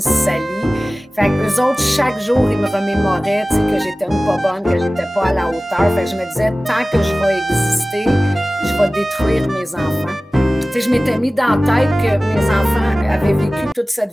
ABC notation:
X:1
M:4/4
L:1/16
Q:1/4=105
K:Cm
V:1 name="Bandoneon"
c6 z2 d6 e2- | e2 g4 g4 b2 a2 g2 | f g f2 =a g f6 z2 e2- | e2 g4 g2 g2 f4 e2- |
e2 d2 e2 d2 c6 z2 | [K:Gm] B, D E F G A B c B G F E D F E D |]
V:2 name="Grand piano" clef=bass
[D,,D,=A,C^F]2 z2 [=A,,,=A,,D,A,CF]2 z2 [G,,,G,,D,G,=B,G]2 z2 [D,,D,G,B,G]2 z2 | [A,,,A,,E,A,CA]2 z2 [E,,,E,,E,A,CA]2 z2 [A,,,A,,E,A,CA]2 z2 [E,,,E,,E,A,CA]2 z2 | [F,,F,=A,C=A]2 z2 [C,,C,F,A,CA]2 z2 [F,,F,A,CA]2 z2 [C,,C,F,A,CA]2 z2 | [E,,E,G,B,G]2 z2 [B,,,B,,E,G,B,G]2 z2 [G,,,G,,D,G,=B,F]2 z2 [D,,D,G,B,F]2 z2 |
[C,,C,E,G,CG]2 z2 [G,,,G,,E,G,CG]2 z2 [C,,C,E,G,CG]2 z2 [G,,,G,,E,G,CG]2 z2 | [K:Gm] [G,,,G,,D,G,B,G]6 [D,,D,G,B,G]6 [G,,,G,,D,G,B,G]2 z/2 A,,,/2 B,,,/2 z/2 |]
V:3 name="Double bass" clef=bass
D,,2 z2 =A,,,2 z2 G,,,2 z2 D,,2 z2 | A,,,2 z2 E,,2 z2 A,,,2 z2 E,,2 z2 | F,,2 z2 C,,2 z2 F,,2 z2 C,,2 z2 | E,,2 z2 B,,,2 z2 G,,,2 z2 D,,2 z2 |
C,,2 z2 G,,,2 z2 C,,2 z2 G,,,2 z2 | [K:Gm] G,,,6 D,,6 G,,,2 B,,,2 |]